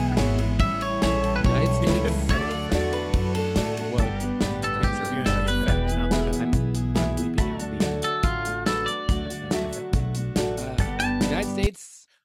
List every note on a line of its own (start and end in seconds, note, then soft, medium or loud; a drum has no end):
0.00 0.16 B1 medium
0.00 0.59 B2 medium
0.00 0.16 E3 soft
0.00 0.56 E3 medium
0.00 0.16 G#3 soft
0.00 0.59 G#3 medium
0.00 0.17 B3 medium
0.00 0.17 E4 medium
0.00 2.25 E4 medium
0.00 0.58 G#4 medium
0.00 0.59 G#4 medium
0.00 0.59 B4 medium
0.00 0.59 E5 medium
0.00 0.13 G#5 loud
0.13 0.39 E2 medium
0.13 0.39 B2 loud
0.13 0.46 E4 medium
0.13 0.47 G#4 medium
0.13 0.36 F#5 loud
0.13 snare loud
0.13 ride medium
0.17 0.59 G#1 medium
0.17 0.39 E3 loud
0.17 0.39 G#3 loud
0.17 0.39 B3 loud
0.17 0.38 E4 medium
0.17 0.48 C#5 loud
0.17 0.37 G#5 medium
0.38 0.60 E3 soft
0.38 0.61 G#3 medium
0.38 0.61 B3 medium
0.38 0.60 E4 medium
0.38 0.59 E5 medium
0.38 ride medium
0.59 1.01 A1 medium
0.59 1.02 A2 medium
0.59 2.28 C#3 medium
0.59 1.02 E3 medium
0.59 2.27 G3 medium
0.59 1.02 G3 medium
0.59 3.95 A3 medium
0.59 1.03 C#4 medium
0.59 1.03 E4 medium
0.59 2.28 G4 medium
0.59 0.82 E5 medium
0.59 kick loud
0.59 ride medium
0.81 1.02 C#5 medium
0.81 ride medium
1.01 1.43 A#1 medium
1.01 1.45 A2 medium
1.01 1.44 E3 medium
1.01 1.45 G3 medium
1.01 1.46 C#4 medium
1.01 1.31 E4 medium
1.01 1.46 E4 loud
1.01 1.23 G#4 medium
1.01 1.32 A4 medium
1.01 1.35 C#5 medium
1.01 1.32 C#5 medium
1.01 2.29 C#5 medium
1.01 snare loud
1.01 ride medium
1.05 2.30 E5 medium
1.23 2.29 A4 medium
1.23 ride medium
1.36 1.40 B4 medium
1.44 1.86 B1 loud
1.44 1.66 E3 medium
1.44 1.67 G3 medium
1.44 1.67 C#4 medium
1.44 1.66 E4 medium
1.44 2.05 C#5 loud
1.44 kick loud
1.44 ride medium
1.66 1.87 G3 soft
1.66 1.87 C#4 soft
1.66 1.88 E4 medium
1.66 ride medium
1.87 2.29 C#2 loud
1.87 2.09 A2 medium
1.87 2.09 E3 medium
1.87 2.09 G3 medium
1.87 2.09 C#4 medium
1.87 2.17 E4 medium
1.87 2.07 E4 loud
1.87 2.17 A4 medium
1.87 2.18 B4 medium
1.87 snare loud
1.87 ride medium
2.08 2.30 G3 soft
2.08 2.30 C#4 medium
2.08 2.30 E4 medium
2.08 ride medium
2.29 2.71 D2 medium
2.29 3.97 D3 medium
2.29 2.71 D3 medium
2.29 3.98 F#3 medium
2.29 2.72 A3 medium
2.29 2.72 D4 medium
2.29 3.97 F#4 medium
2.29 2.73 F#4 medium
2.29 3.97 A4 medium
2.29 3.99 A4 medium
2.29 3.53 D5 medium
2.29 3.99 D5 medium
2.29 kick loud
2.29 ride medium
2.33 2.58 E5 medium
2.51 ride medium
2.58 4.00 F#5 medium
2.72 3.13 E2 loud
2.72 3.13 D3 medium
2.72 3.15 A3 medium
2.72 3.15 D4 medium
2.72 3.02 F#4 medium
2.72 3.16 F#4 medium
2.72 3.02 A4 medium
2.72 3.03 D5 medium
2.72 snare loud
2.72 ride medium
2.93 3.34 B4 medium
2.93 ride medium
3.14 3.55 F#2 medium
3.14 3.36 D3 medium
3.14 3.36 A3 medium
3.14 3.35 D4 medium
3.14 3.34 F#4 medium
3.14 kick loud
3.14 ride medium
3.35 3.57 A3 medium
3.35 3.57 D4 medium
3.35 3.57 F#4 medium
3.35 3.87 A4 medium
3.35 ride medium
3.55 3.98 A2 medium
3.55 3.78 D3 medium
3.55 3.79 A3 medium
3.55 3.85 F#4 medium
3.55 3.86 A4 medium
3.55 3.86 D5 loud
3.55 snare loud
3.55 ride loud
3.59 3.79 D4 loud
3.59 3.77 F#4 loud
3.77 4.00 D4 medium
3.77 4.00 F#4 medium
3.77 ride medium
3.82 4.01 A3 soft
3.98 4.29 G1 medium
3.98 4.21 G2 medium
3.98 4.21 D3 medium
3.98 4.21 G3 medium
3.98 4.22 B3 medium
3.98 4.21 D4 medium
3.98 4.20 G4 loud
3.98 4.25 A4 medium
3.98 5.69 D5 medium
3.98 kick loud
3.98 closed hi-hat medium
4.03 5.69 G5 medium
4.20 4.41 B3 soft
4.20 4.42 D4 medium
4.20 4.42 G4 medium
4.20 closed hi-hat medium
4.24 4.42 G3 medium
4.24 5.68 B4 medium
4.41 4.78 A1 medium
4.41 4.84 G2 medium
4.41 4.85 D3 medium
4.41 4.83 G3 medium
4.41 4.84 B3 medium
4.41 4.84 D4 medium
4.41 4.71 G4 medium
4.41 4.85 G4 medium
4.41 4.71 B4 medium
4.41 4.72 D5 medium
4.41 snare loud
4.41 closed hi-hat medium
4.62 4.84 A4 medium
4.62 closed hi-hat medium
4.83 5.20 G1 medium
4.83 5.05 G3 medium
4.83 5.05 B3 medium
4.83 5.05 D4 medium
4.83 5.25 G4 medium
4.83 5.03 G4 medium
4.83 kick medium
4.83 closed hi-hat medium
5.05 5.26 G3 soft
5.05 5.26 B3 soft
5.05 5.27 D4 soft
5.05 5.26 G4 soft
5.05 closed hi-hat medium
5.25 5.63 F#1 medium
5.25 5.48 G2 medium
5.25 5.48 D3 medium
5.25 5.48 G3 medium
5.25 5.48 B3 medium
5.25 5.47 D4 medium
5.25 5.56 G4 medium
5.25 5.45 G4 medium
5.25 5.47 A4 medium
5.25 5.56 B4 medium
5.25 5.57 D5 medium
5.25 snare loud
5.25 closed hi-hat medium
5.47 5.68 G3 soft
5.47 5.68 B3 soft
5.47 5.69 D4 soft
5.47 5.69 G4 medium
5.47 6.31 B4 medium
5.47 closed hi-hat medium
5.68 6.30 E1 medium
5.68 5.90 E2 medium
5.68 5.90 B2 medium
5.68 5.90 E3 medium
5.68 5.90 B3 medium
5.68 5.89 E4 medium
5.68 5.88 G#4 medium
5.68 7.38 B4 medium
5.68 5.95 D5 medium
5.68 5.92 G5 medium
5.68 kick loud
5.68 closed hi-hat medium
5.89 6.11 E3 soft
5.89 6.11 B3 soft
5.89 6.12 E4 soft
5.89 6.11 G#4 medium
5.89 7.39 G#5 medium
5.89 closed hi-hat medium
5.95 7.38 E5 medium
6.10 6.54 E2 medium
6.10 6.54 B2 medium
6.10 6.51 E3 loud
6.10 6.52 B3 loud
6.10 6.53 E4 medium
6.10 6.41 G#4 medium
6.10 6.54 G#4 loud
6.10 6.41 B4 medium
6.10 6.42 E5 medium
6.10 snare loud
6.10 closed hi-hat medium
6.33 closed hi-hat medium
6.52 7.15 B1 medium
6.52 6.75 E3 medium
6.52 6.75 B3 medium
6.52 6.74 E4 medium
6.52 6.73 G#4 medium
6.52 kick medium
6.52 closed hi-hat medium
6.74 6.94 E3 soft
6.74 6.95 B3 soft
6.74 6.95 E4 medium
6.74 6.95 G#4 medium
6.74 closed hi-hat medium
6.95 7.17 E2 medium
6.95 7.17 B2 medium
6.95 7.17 E3 medium
6.95 7.16 B3 medium
6.95 7.16 E4 medium
6.95 7.25 G#4 medium
6.95 7.15 G#4 medium
6.95 7.26 B4 medium
6.95 7.26 E5 medium
6.95 snare loud
6.95 closed hi-hat medium
7.16 7.38 E3 soft
7.16 7.39 B3 soft
7.16 7.39 E4 medium
7.16 7.38 G#4 medium
7.16 closed hi-hat medium
7.38 8.00 D2 medium
7.38 7.60 D3 medium
7.38 7.60 F#3 medium
7.38 7.60 A3 medium
7.38 7.59 D4 medium
7.38 7.58 F#4 loud
7.38 10.75 A4 medium
7.38 7.63 E5 medium
7.38 7.65 B5 medium
7.38 kick loud
7.38 closed hi-hat medium
7.59 7.80 A3 medium
7.59 7.80 D4 medium
7.59 7.81 F#4 medium
7.59 closed hi-hat medium
7.63 10.76 D5 medium
7.63 10.77 A5 medium
7.80 8.66 D3 medium
7.80 8.22 F#3 loud
7.80 8.23 A3 medium
7.80 8.25 D4 medium
7.80 8.11 F#4 medium
7.80 8.24 F#4 loud
7.80 8.11 A4 medium
7.80 8.12 D5 medium
7.80 snare loud
7.80 closed hi-hat medium
8.02 8.24 A4 medium
8.02 closed hi-hat medium
8.23 8.85 A1 medium
8.23 8.45 F#3 medium
8.23 8.46 A3 medium
8.23 8.45 D4 medium
8.23 8.65 F4 medium
8.23 8.44 F#4 medium
8.23 kick loud
8.23 closed hi-hat medium
8.45 8.67 A3 soft
8.45 8.67 D4 soft
8.45 8.67 F#4 soft
8.45 closed hi-hat medium
8.66 8.88 D3 medium
8.66 8.88 F#3 medium
8.66 8.88 A3 medium
8.66 8.87 D4 medium
8.66 8.96 F#4 medium
8.66 8.86 F#4 medium
8.66 8.87 A4 medium
8.66 8.97 A4 medium
8.66 8.97 B4 medium
8.66 snare loud
8.66 closed hi-hat medium
8.86 9.08 A3 soft
8.86 9.09 D4 soft
8.86 9.09 F#4 medium
8.86 9.70 D5 medium
8.86 closed hi-hat medium
9.09 9.70 D2 medium
9.09 9.30 D3 medium
9.09 9.31 F#3 medium
9.09 9.31 A3 medium
9.09 9.30 D4 medium
9.09 9.29 F#4 medium
9.09 kick loud
9.09 closed hi-hat medium
9.30 9.50 A3 soft
9.30 9.51 D4 medium
9.30 9.51 F#4 medium
9.30 closed hi-hat medium
9.50 9.94 D3 medium
9.50 9.92 F#3 loud
9.50 9.94 A3 loud
9.50 9.95 D4 loud
9.50 9.81 F#4 medium
9.50 9.95 F#4 loud
9.50 9.81 A4 medium
9.50 9.82 E5 medium
9.50 snare loud
9.50 closed hi-hat medium
9.73 closed hi-hat medium
9.93 10.30 B1 medium
9.93 10.15 F#3 medium
9.93 10.16 A3 medium
9.93 10.16 D4 medium
9.93 10.15 F#4 medium
9.93 kick loud
9.93 closed hi-hat medium
10.15 10.36 A3 soft
10.15 10.37 D4 medium
10.15 10.37 F#4 medium
10.15 closed hi-hat medium
10.36 10.72 A1 medium
10.36 10.58 D3 medium
10.36 10.58 F#3 medium
10.36 10.58 A3 medium
10.36 10.58 D4 loud
10.36 10.66 F#4 medium
10.36 10.56 F#4 loud
10.36 10.66 A4 medium
10.36 10.67 D5 medium
10.36 snare loud
10.36 closed hi-hat medium
10.57 10.79 A3 soft
10.57 10.79 D4 soft
10.57 10.79 F#4 medium
10.57 closed hi-hat medium
10.78 11.40 G1 medium
10.78 11.00 G2 medium
10.78 11.00 D3 medium
10.78 11.00 G3 medium
10.78 10.99 B3 medium
10.78 10.99 D4 medium
10.78 10.98 G4 medium
10.78 11.05 A4 medium
10.78 11.67 D5 medium
10.78 11.01 F#5 medium
10.78 kick loud
10.78 closed hi-hat medium
10.99 11.20 G3 soft
10.99 11.21 B3 medium
10.99 11.21 D4 medium
10.99 11.21 G4 medium
10.99 11.67 G5 medium
10.99 11.42 A5 loud
10.99 closed hi-hat medium
11.05 11.67 B4 medium
11.21 11.64 G2 medium
11.21 11.64 D3 medium
11.21 11.63 G3 medium
11.21 11.64 B3 medium
11.21 11.65 D4 medium
11.21 11.51 G4 medium
11.21 11.65 G4 medium
11.21 11.51 B4 medium
11.21 11.52 D5 medium
11.21 snare loud
11.21 closed hi-hat medium
11.42 closed hi-hat medium
11.63 11.67 D2 medium
11.63 closed hi-hat medium